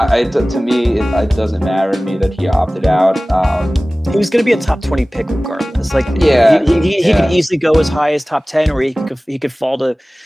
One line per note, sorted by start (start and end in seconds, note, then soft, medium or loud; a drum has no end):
0.08 muted clean electric guitar stroke medium
0.08 kick medium
0.08 closed hi-hat medium
0.23 0.30 A#1 medium
0.23 0.34 C#3 medium
0.23 0.35 F3 medium
0.23 0.35 G3 medium
0.23 0.35 C4 medium
0.23 muted clean electric guitar stroke medium
0.23 closed hi-hat medium
0.39 0.51 A#1 medium
0.39 0.51 A#3 medium
0.39 0.56 C#4 medium
0.39 0.55 G4 loud
0.39 0.54 C5 medium
0.39 closed hi-hat medium
0.54 0.66 C#4 medium
0.54 muted clean electric guitar stroke medium
0.54 closed hi-hat medium
0.70 0.82 A#3 medium
0.70 0.80 C#4 loud
0.70 snare loud
0.85 0.97 C#2 loud
0.85 0.96 C#3 medium
0.85 0.96 F3 medium
0.85 0.96 G3 medium
0.85 0.96 C4 medium
0.85 muted clean electric guitar stroke soft
0.85 kick medium
0.85 closed hi-hat soft
1.00 1.12 C2 loud
1.00 1.17 C#4 medium
1.00 1.20 C#4 loud
1.00 1.15 G4 medium
1.00 1.14 C5 medium
1.00 muted clean electric guitar stroke soft
1.00 open hi-hat medium
1.15 1.28 C#2 medium
1.15 1.27 G3 medium
1.15 muted clean electric guitar stroke soft
1.15 snare soft
1.15 closed hi-hat medium
1.30 1.67 D#2 loud
1.30 1.42 G3 medium
1.30 kick loud
1.30 closed hi-hat loud
1.46 muted clean electric guitar stroke soft
1.46 closed hi-hat medium
1.61 1.73 C#3 medium
1.61 1.73 F3 medium
1.61 1.73 F#3 medium
1.61 1.73 G3 medium
1.61 1.73 C4 loud
1.61 1.79 C#4 medium
1.61 1.79 G4 medium
1.61 1.79 C#5 medium
1.61 closed hi-hat medium
1.77 1.83 G3 soft
1.77 1.83 C4 soft
1.77 closed hi-hat soft
1.93 2.10 C#4 medium
1.93 2.10 G4 medium
1.93 2.10 C5 loud
1.93 snare loud
2.06 2.18 C#3 medium
2.06 2.18 F3 medium
2.06 2.18 G3 medium
2.06 2.18 C4 medium
2.06 closed hi-hat medium
2.22 2.29 G2 soft
2.22 2.34 G3 medium
2.22 muted clean electric guitar stroke soft
2.22 kick medium
2.22 closed hi-hat medium
2.38 2.50 G2 medium
2.38 2.52 C#4 medium
2.38 2.52 G4 medium
2.38 2.52 C5 medium
2.38 closed hi-hat medium
2.53 2.65 D#2 loud
2.53 muted clean electric guitar stroke medium
2.53 kick medium
2.53 closed hi-hat medium
2.67 2.79 C#3 medium
2.67 2.79 F3 medium
2.67 2.80 G3 medium
2.67 2.80 C4 medium
2.67 muted clean electric guitar stroke soft
2.67 closed hi-hat soft
2.83 2.96 D#3 medium
2.83 2.90 G3 soft
2.83 2.96 A#3 medium
2.83 2.90 C4 soft
2.83 3.02 C#4 medium
2.83 3.00 G4 loud
2.83 2.98 C5 loud
2.83 kick loud
2.83 closed hi-hat medium
2.99 3.12 C#4 medium
2.99 muted clean electric guitar stroke soft
2.99 closed hi-hat medium
3.14 3.27 A#3 medium
3.14 3.24 C#4 medium
3.14 muted clean electric guitar stroke soft
3.14 snare loud
3.29 3.41 C#3 medium
3.29 3.41 F3 medium
3.29 3.41 G3 medium
3.29 3.41 C4 medium
3.29 muted clean electric guitar stroke soft
3.29 kick medium
3.29 closed hi-hat soft
3.43 3.57 D#2 medium
3.43 3.64 C#4 loud
3.43 kick medium
3.43 open hi-hat medium
3.60 3.72 C#2 medium
3.60 3.72 C#3 medium
3.60 3.72 F3 medium
3.60 3.72 G3 medium
3.60 3.73 G3 medium
3.60 3.72 C4 medium
3.60 3.79 C#4 medium
3.60 3.78 G4 medium
3.60 3.78 C5 medium
3.60 snare soft
3.60 closed hi-hat soft
3.75 4.12 D#2 loud
3.75 3.88 G3 medium
3.75 kick loud
3.75 closed hi-hat loud
3.91 muted clean electric guitar stroke soft
3.91 closed hi-hat medium
4.06 4.18 C#3 medium
4.06 4.18 F3 medium
4.06 4.18 F#3 medium
4.06 4.18 G3 medium
4.06 4.18 C4 loud
4.06 4.24 C#4 medium
4.06 4.24 G4 medium
4.06 4.25 C#5 medium
4.06 closed hi-hat medium
4.22 4.28 G3 soft
4.22 4.28 C4 soft
4.22 closed hi-hat soft
4.36 4.57 C#4 medium
4.36 4.57 G4 medium
4.36 4.57 C5 medium
4.36 snare loud
4.52 4.64 C#3 medium
4.52 4.64 F3 medium
4.52 4.64 G3 medium
4.52 4.64 C4 medium
4.52 closed hi-hat medium
4.68 4.74 C#2 medium
4.68 4.80 G3 medium
4.68 muted clean electric guitar stroke medium
4.68 kick medium
4.68 closed hi-hat medium
4.83 4.95 C#2 medium
4.83 4.98 C#4 medium
4.83 4.97 G4 medium
4.83 4.97 C5 medium
4.83 closed hi-hat medium
4.98 muted clean electric guitar stroke medium
4.98 kick medium
4.98 closed hi-hat medium
5.14 5.21 A#1 soft
5.14 5.26 C#3 medium
5.14 5.26 F3 medium
5.14 5.26 G3 medium
5.14 5.26 C4 medium
5.14 muted clean electric guitar stroke soft
5.14 closed hi-hat medium
5.29 5.42 A#1 loud
5.29 5.36 G3 soft
5.29 5.41 A#3 medium
5.29 5.47 C#4 medium
5.29 5.44 G4 medium
5.29 5.43 C5 medium
5.29 closed hi-hat medium
5.44 5.56 C#4 medium
5.44 muted clean electric guitar stroke soft
5.44 closed hi-hat medium
5.59 5.72 A#3 medium
5.59 5.69 C#4 loud
5.59 muted clean electric guitar stroke soft
5.59 snare loud
5.74 5.87 C#2 medium
5.74 5.86 C#3 medium
5.74 5.86 F3 medium
5.74 5.87 G3 medium
5.74 5.87 C4 medium
5.74 muted clean electric guitar stroke soft
5.74 kick medium
5.74 closed hi-hat soft
5.90 6.03 C2 medium
5.90 5.97 G3 soft
5.90 5.97 C4 soft
5.90 6.10 C#4 loud
5.90 muted clean electric guitar stroke soft
5.90 open hi-hat medium
6.05 6.19 C#2 loud
6.05 6.18 G3 medium
6.05 6.22 C#4 medium
6.05 6.21 G4 medium
6.05 6.20 C5 medium
6.05 closed hi-hat soft
6.21 6.42 D#2 loud
6.21 6.42 C#3 medium
6.21 6.42 F3 loud
6.21 6.42 G3 loud
6.21 6.43 C4 medium
6.21 6.37 C#4 loud
6.21 6.43 C#4 loud
6.21 6.42 G4 loud
6.21 6.42 C5 loud
6.21 kick loud
6.21 snare loud
6.21 crash medium
6.66 6.88 D#2 loud
6.66 6.88 C#3 loud
6.66 6.88 F3 loud
6.66 6.88 G3 loud
6.66 6.88 C4 loud
6.66 6.87 C#4 medium
6.66 6.84 C#4 loud
6.66 6.88 G4 medium
6.66 6.88 C#5 medium
6.66 kick loud
6.66 snare loud
7.12 7.34 D#2 loud
7.12 7.34 C#3 medium
7.12 7.34 F3 loud
7.12 7.35 G3 loud
7.12 7.35 C4 loud
7.12 7.29 C#4 medium
7.12 7.34 C#4 loud
7.12 7.34 G4 loud
7.12 7.34 C5 loud
7.12 kick loud
7.12 snare loud
7.73 7.95 D#2 loud
7.73 7.95 C#3 medium
7.73 7.95 F3 loud
7.73 7.95 G3 loud
7.73 7.95 C4 loud
7.73 7.95 C#4 loud
7.73 7.91 C#4 loud
7.73 7.95 G4 loud
7.73 7.95 C5 loud
7.73 kick loud
7.73 snare loud
7.73 crash medium
8.66 8.78 G#1 medium
8.66 8.78 G#2 medium
8.66 8.78 D#3 medium
8.66 kick loud
8.66 closed hi-hat medium
8.81 muted clean electric guitar stroke soft
8.81 closed hi-hat soft
8.96 9.08 F#3 medium
8.96 9.09 G#3 medium
8.96 9.08 A#3 medium
8.96 9.08 C4 loud
8.96 9.09 C4 medium
8.96 9.09 F#4 medium
8.96 9.09 C5 medium
8.96 closed hi-hat medium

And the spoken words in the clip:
I, I, to me, it, it, doesn't matter to me that he opted out. Um, he was going to be a top 20 pick regardless. Like, yeah, he, he, he yeah. could easily go as high as top 10, or he could, he could fall to